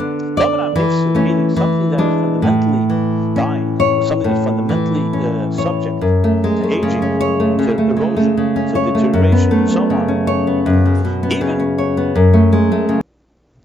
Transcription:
0, 0, Header, 1, 2, 480
1, 0, Start_track
1, 0, Key_signature, 3, "major"
1, 0, Tempo, 784314
1, 963, Tempo, 891530
1, 1430, Time_signature, 4, 2, 24, 8
1, 3363, Tempo, 808625
1, 3364, Key_signature, 3, "minor"
1, 3843, Tempo, 761421
1, 6723, Tempo, 734394
1, 7772, End_track
2, 0, Start_track
2, 0, Title_t, "Nylon-string guitar"
2, 0, Program_c, 0, 24
2, 0, Note_on_c, 0, 50, 54
2, 0, Note_on_c, 0, 59, 49
2, 0, Note_on_c, 0, 62, 48
2, 227, Note_on_c, 0, 74, 65
2, 449, Note_off_c, 0, 50, 0
2, 462, Note_on_c, 0, 52, 64
2, 466, Note_off_c, 0, 74, 0
2, 468, Note_off_c, 0, 62, 0
2, 470, Note_off_c, 0, 59, 0
2, 702, Note_on_c, 0, 57, 38
2, 707, Note_on_c, 0, 61, 52
2, 934, Note_off_c, 0, 57, 0
2, 936, Note_off_c, 0, 61, 0
2, 944, Note_off_c, 0, 52, 0
2, 958, Note_on_c, 0, 52, 57
2, 1183, Note_on_c, 0, 56, 43
2, 1185, Note_on_c, 0, 62, 56
2, 1405, Note_off_c, 0, 56, 0
2, 1406, Note_off_c, 0, 62, 0
2, 1414, Note_off_c, 0, 52, 0
2, 1420, Note_on_c, 0, 45, 51
2, 1675, Note_on_c, 0, 52, 39
2, 1925, Note_on_c, 0, 61, 41
2, 2160, Note_on_c, 0, 73, 61
2, 2380, Note_off_c, 0, 45, 0
2, 2400, Note_on_c, 0, 45, 48
2, 2404, Note_off_c, 0, 52, 0
2, 2547, Note_off_c, 0, 73, 0
2, 2641, Note_on_c, 0, 52, 36
2, 2645, Note_off_c, 0, 61, 0
2, 2879, Note_on_c, 0, 61, 41
2, 3121, Note_on_c, 0, 73, 46
2, 3339, Note_off_c, 0, 45, 0
2, 3354, Note_on_c, 0, 42, 52
2, 3361, Note_off_c, 0, 52, 0
2, 3361, Note_off_c, 0, 73, 0
2, 3362, Note_off_c, 0, 61, 0
2, 3486, Note_on_c, 0, 57, 46
2, 3605, Note_on_c, 0, 56, 43
2, 3714, Note_off_c, 0, 57, 0
2, 3721, Note_on_c, 0, 57, 41
2, 3835, Note_on_c, 0, 49, 48
2, 3957, Note_on_c, 0, 61, 46
2, 4074, Note_on_c, 0, 73, 71
2, 4188, Note_off_c, 0, 57, 0
2, 4195, Note_on_c, 0, 57, 43
2, 4266, Note_off_c, 0, 73, 0
2, 4287, Note_off_c, 0, 42, 0
2, 4307, Note_off_c, 0, 49, 0
2, 4314, Note_on_c, 0, 49, 51
2, 4316, Note_off_c, 0, 56, 0
2, 4428, Note_off_c, 0, 57, 0
2, 4435, Note_on_c, 0, 57, 42
2, 4553, Note_on_c, 0, 56, 34
2, 4671, Note_off_c, 0, 57, 0
2, 4678, Note_on_c, 0, 57, 46
2, 4680, Note_off_c, 0, 61, 0
2, 4803, Note_off_c, 0, 49, 0
2, 4810, Note_on_c, 0, 49, 48
2, 4927, Note_on_c, 0, 61, 45
2, 5049, Note_on_c, 0, 73, 50
2, 5164, Note_off_c, 0, 57, 0
2, 5172, Note_on_c, 0, 57, 38
2, 5290, Note_on_c, 0, 42, 58
2, 5292, Note_off_c, 0, 61, 0
2, 5292, Note_off_c, 0, 73, 0
2, 5293, Note_off_c, 0, 56, 0
2, 5293, Note_off_c, 0, 57, 0
2, 5297, Note_off_c, 0, 49, 0
2, 5407, Note_on_c, 0, 59, 46
2, 5526, Note_on_c, 0, 57, 44
2, 5643, Note_off_c, 0, 59, 0
2, 5650, Note_on_c, 0, 59, 44
2, 5772, Note_on_c, 0, 49, 41
2, 5888, Note_on_c, 0, 61, 42
2, 6007, Note_on_c, 0, 73, 67
2, 6125, Note_off_c, 0, 59, 0
2, 6133, Note_on_c, 0, 59, 37
2, 6197, Note_off_c, 0, 73, 0
2, 6218, Note_off_c, 0, 42, 0
2, 6243, Note_off_c, 0, 57, 0
2, 6252, Note_on_c, 0, 42, 58
2, 6367, Note_off_c, 0, 49, 0
2, 6374, Note_on_c, 0, 49, 39
2, 6492, Note_off_c, 0, 49, 0
2, 6494, Note_on_c, 0, 47, 36
2, 6602, Note_off_c, 0, 59, 0
2, 6606, Note_off_c, 0, 61, 0
2, 6610, Note_on_c, 0, 59, 45
2, 6721, Note_off_c, 0, 47, 0
2, 6724, Note_on_c, 0, 49, 50
2, 6846, Note_on_c, 0, 61, 40
2, 6968, Note_on_c, 0, 73, 48
2, 7084, Note_off_c, 0, 59, 0
2, 7092, Note_on_c, 0, 59, 50
2, 7178, Note_off_c, 0, 42, 0
2, 7201, Note_off_c, 0, 49, 0
2, 7203, Note_off_c, 0, 61, 0
2, 7205, Note_off_c, 0, 73, 0
2, 7207, Note_off_c, 0, 59, 0
2, 7211, Note_on_c, 0, 42, 56
2, 7329, Note_on_c, 0, 57, 46
2, 7453, Note_on_c, 0, 56, 44
2, 7570, Note_off_c, 0, 57, 0
2, 7578, Note_on_c, 0, 57, 45
2, 7690, Note_on_c, 0, 49, 48
2, 7772, Note_off_c, 0, 42, 0
2, 7772, Note_off_c, 0, 49, 0
2, 7772, Note_off_c, 0, 56, 0
2, 7772, Note_off_c, 0, 57, 0
2, 7772, End_track
0, 0, End_of_file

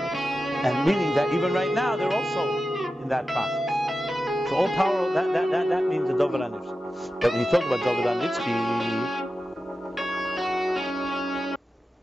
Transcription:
0, 0, Header, 1, 3, 480
1, 0, Start_track
1, 0, Tempo, 788436
1, 67, Time_signature, 12, 3, 24, 8
1, 7038, End_track
2, 0, Start_track
2, 0, Title_t, "Overdriven electric guitar"
2, 0, Program_c, 0, 29
2, 0, Note_on_c, 0, 64, 79
2, 78, Note_off_c, 0, 64, 0
2, 90, Note_on_c, 0, 61, 111
2, 544, Note_off_c, 0, 61, 0
2, 570, Note_on_c, 0, 68, 99
2, 1256, Note_off_c, 0, 68, 0
2, 1285, Note_on_c, 0, 68, 105
2, 1741, Note_off_c, 0, 68, 0
2, 2006, Note_on_c, 0, 76, 88
2, 2228, Note_off_c, 0, 76, 0
2, 2246, Note_on_c, 0, 80, 75
2, 2352, Note_off_c, 0, 80, 0
2, 2368, Note_on_c, 0, 76, 88
2, 2473, Note_off_c, 0, 76, 0
2, 2489, Note_on_c, 0, 71, 85
2, 2600, Note_off_c, 0, 71, 0
2, 2600, Note_on_c, 0, 68, 85
2, 2709, Note_off_c, 0, 68, 0
2, 2720, Note_on_c, 0, 71, 80
2, 2829, Note_off_c, 0, 71, 0
2, 2839, Note_on_c, 0, 68, 75
2, 2954, Note_off_c, 0, 68, 0
2, 2954, Note_on_c, 0, 66, 103
2, 3885, Note_off_c, 0, 66, 0
2, 4399, Note_on_c, 0, 76, 109
2, 4625, Note_off_c, 0, 76, 0
2, 4636, Note_on_c, 0, 73, 92
2, 4747, Note_off_c, 0, 73, 0
2, 4759, Note_on_c, 0, 68, 82
2, 4886, Note_off_c, 0, 68, 0
2, 4886, Note_on_c, 0, 66, 83
2, 4992, Note_off_c, 0, 66, 0
2, 4995, Note_on_c, 0, 64, 91
2, 5106, Note_off_c, 0, 64, 0
2, 5111, Note_on_c, 0, 61, 91
2, 5340, Note_off_c, 0, 61, 0
2, 5358, Note_on_c, 0, 61, 101
2, 5584, Note_off_c, 0, 61, 0
2, 6078, Note_on_c, 0, 73, 105
2, 6304, Note_off_c, 0, 73, 0
2, 6316, Note_on_c, 0, 66, 94
2, 6543, Note_off_c, 0, 66, 0
2, 6550, Note_on_c, 0, 61, 93
2, 7013, Note_off_c, 0, 61, 0
2, 7038, End_track
3, 0, Start_track
3, 0, Title_t, "Tonewheel organ"
3, 0, Program_c, 1, 16
3, 66, Note_on_c, 1, 59, 67
3, 67, Note_on_c, 1, 64, 67
3, 67, Note_on_c, 1, 69, 64
3, 68, Note_on_c, 1, 50, 62
3, 71, Note_on_c, 1, 66, 62
3, 72, Note_on_c, 1, 61, 62
3, 306, Note_off_c, 1, 59, 0
3, 307, Note_off_c, 1, 50, 0
3, 307, Note_off_c, 1, 64, 0
3, 307, Note_off_c, 1, 69, 0
3, 309, Note_off_c, 1, 61, 0
3, 309, Note_off_c, 1, 66, 0
3, 309, Note_on_c, 1, 68, 75
3, 310, Note_on_c, 1, 51, 74
3, 314, Note_on_c, 1, 65, 76
3, 315, Note_on_c, 1, 49, 73
3, 315, Note_on_c, 1, 59, 76
3, 317, Note_on_c, 1, 58, 74
3, 2922, Note_off_c, 1, 51, 0
3, 2922, Note_off_c, 1, 68, 0
3, 2924, Note_off_c, 1, 59, 0
3, 2924, Note_off_c, 1, 65, 0
3, 2925, Note_off_c, 1, 49, 0
3, 2925, Note_off_c, 1, 58, 0
3, 2944, Note_on_c, 1, 70, 69
3, 2947, Note_on_c, 1, 54, 62
3, 2949, Note_on_c, 1, 68, 64
3, 2950, Note_on_c, 1, 61, 64
3, 2950, Note_on_c, 1, 66, 73
3, 2953, Note_on_c, 1, 64, 70
3, 5799, Note_off_c, 1, 70, 0
3, 5801, Note_off_c, 1, 54, 0
3, 5802, Note_off_c, 1, 61, 0
3, 5802, Note_off_c, 1, 66, 0
3, 5802, Note_off_c, 1, 68, 0
3, 5804, Note_off_c, 1, 64, 0
3, 5819, Note_on_c, 1, 70, 64
3, 5820, Note_on_c, 1, 64, 74
3, 5821, Note_on_c, 1, 63, 71
3, 5823, Note_on_c, 1, 68, 68
3, 5825, Note_on_c, 1, 54, 71
3, 5829, Note_on_c, 1, 61, 66
3, 7038, Note_off_c, 1, 54, 0
3, 7038, Note_off_c, 1, 61, 0
3, 7038, Note_off_c, 1, 63, 0
3, 7038, Note_off_c, 1, 64, 0
3, 7038, Note_off_c, 1, 68, 0
3, 7038, Note_off_c, 1, 70, 0
3, 7038, End_track
0, 0, End_of_file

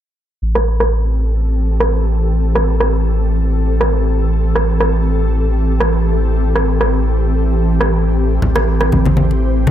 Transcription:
0, 0, Header, 1, 4, 480
1, 0, Start_track
1, 0, Key_signature, 0, "minor"
1, 0, Tempo, 500000
1, 402, Time_signature, 4, 2, 24, 8
1, 9319, End_track
2, 0, Start_track
2, 0, Title_t, "Ambient pad"
2, 0, Program_c, 0, 92
2, 402, Note_on_c, 0, 52, 78
2, 403, Note_on_c, 0, 60, 73
2, 403, Note_on_c, 0, 67, 71
2, 403, Note_on_c, 0, 69, 87
2, 8070, Note_off_c, 0, 69, 0
2, 8089, Note_on_c, 0, 72, 89
2, 9319, Note_off_c, 0, 52, 0
2, 9319, Note_off_c, 0, 60, 0
2, 9319, Note_off_c, 0, 67, 0
2, 9319, Note_off_c, 0, 72, 0
2, 9319, End_track
3, 0, Start_track
3, 0, Title_t, "Sub bass"
3, 0, Program_c, 1, 38
3, 403, Note_on_c, 1, 33, 83
3, 8061, Note_off_c, 1, 33, 0
3, 8083, Note_on_c, 1, 33, 87
3, 9319, Note_off_c, 1, 33, 0
3, 9319, End_track
4, 0, Start_track
4, 0, Title_t, "Drums"
4, 531, Note_on_c, 9, 37, 74
4, 627, Note_off_c, 9, 37, 0
4, 771, Note_on_c, 9, 37, 75
4, 867, Note_off_c, 9, 37, 0
4, 1732, Note_on_c, 9, 37, 84
4, 1828, Note_off_c, 9, 37, 0
4, 2452, Note_on_c, 9, 37, 79
4, 2548, Note_off_c, 9, 37, 0
4, 2692, Note_on_c, 9, 37, 78
4, 2788, Note_off_c, 9, 37, 0
4, 3654, Note_on_c, 9, 37, 85
4, 3750, Note_off_c, 9, 37, 0
4, 4373, Note_on_c, 9, 37, 80
4, 4469, Note_off_c, 9, 37, 0
4, 4613, Note_on_c, 9, 37, 80
4, 4709, Note_off_c, 9, 37, 0
4, 5572, Note_on_c, 9, 37, 87
4, 5668, Note_off_c, 9, 37, 0
4, 6293, Note_on_c, 9, 37, 77
4, 6389, Note_off_c, 9, 37, 0
4, 6534, Note_on_c, 9, 37, 79
4, 6630, Note_off_c, 9, 37, 0
4, 7494, Note_on_c, 9, 37, 88
4, 7590, Note_off_c, 9, 37, 0
4, 8086, Note_on_c, 9, 64, 91
4, 8182, Note_off_c, 9, 64, 0
4, 8213, Note_on_c, 9, 62, 47
4, 8214, Note_on_c, 9, 37, 77
4, 8309, Note_off_c, 9, 62, 0
4, 8310, Note_off_c, 9, 37, 0
4, 8453, Note_on_c, 9, 62, 37
4, 8454, Note_on_c, 9, 37, 80
4, 8549, Note_off_c, 9, 62, 0
4, 8550, Note_off_c, 9, 37, 0
4, 8566, Note_on_c, 9, 64, 69
4, 8569, Note_on_c, 9, 63, 61
4, 8662, Note_off_c, 9, 64, 0
4, 8665, Note_off_c, 9, 63, 0
4, 8692, Note_on_c, 9, 62, 42
4, 8699, Note_on_c, 9, 63, 78
4, 8788, Note_off_c, 9, 62, 0
4, 8795, Note_off_c, 9, 63, 0
4, 8801, Note_on_c, 9, 63, 94
4, 8897, Note_off_c, 9, 63, 0
4, 8937, Note_on_c, 9, 62, 31
4, 9033, Note_off_c, 9, 62, 0
4, 9283, Note_on_c, 9, 63, 100
4, 9285, Note_on_c, 9, 62, 46
4, 9319, Note_off_c, 9, 62, 0
4, 9319, Note_off_c, 9, 63, 0
4, 9319, End_track
0, 0, End_of_file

